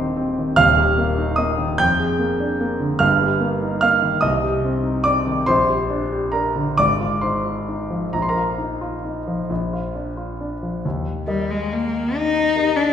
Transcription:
0.00 0.52 D#1 medium
0.00 0.53 D#2 medium
0.00 0.39 D#3 medium
0.00 0.17 C4 medium
0.00 0.60 D#4 medium
0.00 0.60 G4 medium
0.00 0.60 C5 medium
0.00 0.60 D5 medium
0.00 0.60 D#5 medium
0.00 0.60 C6 loud
0.00 0.60 D6 loud
0.00 0.60 D#6 loud
0.17 0.49 C4 medium
0.39 0.58 D#3 medium
0.56 1.77 D#1 medium
0.56 1.78 D#2 medium
0.56 1.36 F5 loud
0.56 1.40 F6 loud
0.78 1.11 G4 medium
0.98 1.31 A#3 medium
1.18 1.52 D#4 medium
1.36 1.72 A#3 medium
1.36 1.77 D#5 medium
1.36 1.79 D#6 medium
1.58 1.80 D#3 medium
1.78 2.98 F2 medium
1.78 2.98 G5 loud
1.78 3.01 G6 loud
1.99 2.32 G#4 medium
2.19 2.53 A#3 medium
2.40 2.73 D4 medium
2.60 2.93 A#3 medium
2.80 3.01 D3 medium
2.99 4.20 G1 medium
2.99 4.20 G2 medium
2.99 3.79 F5 medium
2.99 3.79 F6 loud
3.21 3.55 G4 medium
3.40 3.74 A#3 medium
3.62 3.96 D#4 medium
3.81 4.16 A#3 medium
3.81 4.21 F5 medium
3.81 4.23 F6 loud
4.02 4.23 D#3 medium
4.21 5.44 C2 medium
4.21 5.02 D#5 medium
4.21 5.05 D#6 loud
4.44 4.77 G4 medium
4.65 4.98 C4 medium
4.83 5.18 D#4 medium
5.04 5.40 C4 medium
5.04 5.45 D5 medium
5.04 5.47 D6 loud
5.27 5.48 D#3 medium
5.46 6.73 A#1 medium
5.46 6.29 C5 medium
5.46 6.33 C6 loud
5.70 6.04 G4 medium
5.90 6.25 D4 medium
6.12 6.47 G4 medium
6.32 6.68 D4 medium
6.32 6.74 A#4 medium
6.32 6.76 A#5 medium
6.56 6.77 D3 medium
6.77 8.10 G#1 medium
6.77 7.19 D5 medium
6.77 7.21 D6 loud
7.01 7.35 F4 medium
7.21 7.58 D#4 soft
7.21 8.09 C5 medium
7.21 8.13 C6 medium
7.45 7.81 F4 soft
7.69 8.04 D#4 medium
7.91 8.13 F3 medium
8.13 9.46 A#1 medium
8.13 8.21 A#5 medium
8.22 8.30 C6 medium
8.29 9.46 A#4 medium
8.29 9.49 A#5 medium
8.36 8.73 F4 soft
8.58 8.95 D#4 soft
8.81 9.18 F4 medium
9.04 9.40 D#4 soft
9.27 9.50 F3 medium
9.50 10.81 A#1 medium
9.73 10.09 F4 medium
9.95 10.31 D4 soft
10.17 10.54 F4 soft
10.41 10.76 D4 medium
10.63 10.84 F3 soft
10.85 11.26 D#2 medium
11.27 11.52 G3 medium
11.27 12.51 G4 soft
11.27 12.51 A#4 soft
11.27 12.51 D#5 soft
11.51 11.75 G#3 medium
11.73 12.18 A#3 medium
12.17 12.78 D#4 medium
12.56 12.93 G4 soft
12.56 12.93 A#4 soft
12.56 12.93 D#5 soft
12.76 12.93 D4 medium

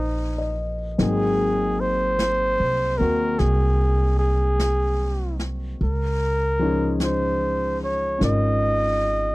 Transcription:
0.00 0.95 A#1 medium
0.00 0.97 F3 soft
0.00 0.97 A#3 soft
0.00 0.97 C4 soft
0.00 0.62 D#4 medium
0.00 0.98 D#4 soft
0.00 0.99 G4 soft
0.00 1.01 A#4 soft
0.00 0.75 C5 soft
0.38 1.25 D#5 soft
0.98 2.55 G#1 medium
0.98 5.80 F#3 soft
0.98 2.97 A#3 soft
0.98 2.98 C4 soft
0.98 5.80 D#4 soft
0.98 5.80 G#4 soft
0.98 1.82 G#4 medium
0.98 brush sweep soft
0.98 snare soft
1.80 2.99 C5 medium
2.19 brush sweep soft
2.19 snare soft
2.19 hi-hat pedal soft
2.60 2.97 C2 soft
2.98 3.37 D#2 medium
2.98 5.80 A#3 soft
2.98 5.80 C4 soft
2.98 5.81 F#4 soft
2.98 3.41 A#4 medium
3.39 5.76 C2 medium
3.39 4.18 G#4 medium
3.39 brush sweep soft
3.39 snare soft
4.19 5.36 G#4 medium
4.59 brush sweep soft
4.59 snare soft
4.59 hi-hat pedal soft
5.39 snare soft
5.79 8.17 C#2 medium
5.79 brush sweep soft
5.83 6.98 A#4 medium
6.59 9.34 F3 soft
6.59 9.34 G#3 soft
6.59 8.17 C#4 soft
6.59 8.18 D#4 soft
6.63 9.34 G#4 soft
7.00 7.79 C5 medium
7.00 brush sweep soft
7.00 snare soft
7.00 hi-hat pedal soft
7.84 8.20 C#5 medium
8.18 9.34 G#1 medium
8.18 9.34 C#4 soft
8.18 9.34 D#4 soft
8.18 9.34 F4 soft
8.18 9.34 A#4 soft
8.18 brush sweep soft
8.18 snare soft
8.25 9.34 D#5 medium

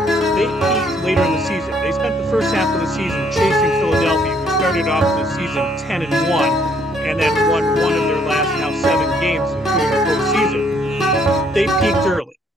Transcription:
0.00 1.61 C#2 medium
0.00 2.23 G#2 medium
0.00 0.38 C#3 soft
0.06 0.20 E4 medium
0.06 tabla te medium
0.20 0.61 D#4 medium
0.20 tabla te medium
0.34 tabla ke medium
0.38 1.00 C#3 medium
0.48 tabla te medium
0.61 0.74 F#4 medium
0.61 tabla na medium
0.61 tabla ge medium
0.75 1.16 E4 medium
0.89 tabla te medium
1.00 2.85 C#3 medium
1.16 1.95 D#4 medium
1.16 tabla na medium
1.16 tabla ge medium
1.45 1.70 C#5 soft
1.61 4.08 C#2 medium
1.72 1.98 C#5 soft
1.72 tabla na medium
1.99 2.25 C#5 soft
1.99 tabla na medium
2.23 4.69 G#2 medium
2.28 tabla tin medium
2.41 2.55 E4 medium
2.55 3.20 D#4 medium
2.82 3.47 C#3 medium
2.82 tabla te medium
2.96 tabla te medium
3.09 3.35 C#5 soft
3.09 tabla ke medium
3.23 tabla te medium
3.36 3.50 A4 medium
3.36 tabla na medium
3.36 tabla ge medium
3.47 5.30 C#3 medium
3.47 3.91 G#4 medium
3.92 4.05 E4 medium
3.92 tabla na medium
3.92 tabla ge medium
4.06 6.52 C#2 medium
4.06 4.46 D#4 medium
4.20 tabla ge medium
4.46 4.59 F#4 medium
4.46 tabla te medium
4.59 5.01 E4 medium
4.59 tabla te medium
4.69 7.14 G#2 medium
4.75 tabla ke medium
4.88 tabla te medium
5.01 5.80 D#4 medium
5.01 tabla na medium
5.01 tabla ge medium
5.30 5.92 C#3 medium
5.30 5.55 C#5 soft
5.57 tabla na medium
5.92 7.75 C#3 medium
6.11 6.37 E4 medium
6.11 tabla tin medium
6.38 6.89 D#4 medium
6.38 tabla na medium
6.53 8.94 C#2 medium
6.66 tabla te medium
6.79 tabla te medium
6.93 7.19 C#5 soft
6.93 tabla ke medium
7.06 tabla te medium
7.14 9.54 G#2 medium
7.20 7.35 A4 medium
7.20 tabla na medium
7.20 tabla ge medium
7.35 7.75 G#4 medium
7.74 8.34 C#3 medium
7.74 7.88 E4 medium
7.74 tabla te medium
7.89 8.30 D#4 medium
7.89 tabla te medium
8.02 tabla ke medium
8.15 tabla te medium
8.29 8.42 F#4 medium
8.29 tabla te medium
8.34 10.15 C#3 medium
8.43 8.83 E4 medium
8.43 tabla te medium
8.56 tabla ke medium
8.70 tabla te medium
8.84 9.65 D#4 medium
8.84 tabla na medium
8.84 tabla ge medium
8.95 11.35 C#2 medium
9.11 9.36 C#5 soft
9.38 tabla na medium
9.55 11.94 G#2 medium
9.65 9.78 F#4 medium
9.78 9.91 A4 medium
9.91 10.05 G#4 medium
9.91 tabla tin medium
10.05 10.19 E4 medium
10.15 10.75 C#3 medium
10.19 10.33 F#4 medium
10.33 10.45 G#4 medium
10.45 tabla te medium
10.59 tabla te medium
10.72 12.21 C#3 medium
10.72 tabla ke medium
10.86 tabla te medium
11.00 11.13 F#4 medium
11.00 tabla ke medium
11.13 11.26 E4 medium
11.13 tabla tin medium
11.13 tabla ge medium
11.26 11.39 D#4 medium
11.26 tabla na medium
11.26 tabla ge medium
11.35 12.21 C#2 medium
11.54 11.78 C#5 soft
11.67 11.81 F#4 medium
11.67 tabla ke medium
11.80 11.94 E4 medium
11.80 tabla tin medium
11.80 tabla ge medium
11.93 12.21 G#2 medium
11.93 12.06 D#4 medium
11.93 tabla na medium
11.93 tabla ge medium

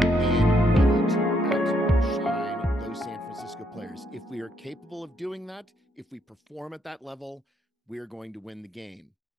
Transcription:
0.00 0.35 F1 medium
0.00 0.73 F3 medium
0.00 3.51 F3 medium
0.00 0.76 A3 medium
0.00 0.76 C4 medium
0.00 0.77 D#4 medium
0.00 3.73 F4 medium
0.00 0.76 A4 medium
0.00 0.77 A4 medium
0.00 0.34 D#5 medium
0.00 0.76 C6 medium
0.00 0.73 D#6 medium
0.00 finger snap loud
0.39 0.72 A1 medium
0.74 3.71 F3 medium
0.74 3.72 G#3 medium
0.74 3.79 A#3 medium
0.74 3.72 A#3 medium
0.74 3.73 C#4 medium
0.74 6.73 G#4 medium
0.74 3.74 A#5 medium
0.74 3.74 C#6 medium
0.74 kick loud
0.79 3.74 G#4 medium
1.14 1.51 G#4 medium
1.51 2.63 G#4 medium
1.51 2.28 C#5 medium
1.51 1.88 C#5 medium
1.51 finger snap loud
1.89 3.00 C#5 medium
1.89 kick medium
2.26 3.03 F5 medium
2.64 4.17 G#4 medium
2.64 kick medium
3.01 3.84 C#5 medium
3.01 3.36 G#5 loud
3.01 finger snap loud
3.38 6.34 F#5 loud
3.74 6.71 F#3 medium
3.74 7.26 G#3 medium
3.74 6.72 A#3 medium
3.74 6.72 B3 medium
3.74 6.73 D#4 medium
3.74 6.73 F#5 medium
3.74 6.73 G#5 medium
3.74 6.73 A#5 medium
3.79 6.74 G#4 medium
4.14 4.51 F#4 medium
4.51 7.34 B3 medium
4.51 5.63 F#4 medium
4.51 4.88 A#4 medium
4.51 finger snap medium
4.88 5.07 G#4 medium
5.07 6.00 A#4 medium
5.63 7.34 F#4 medium
6.01 7.34 A#4 medium
6.01 finger snap loud

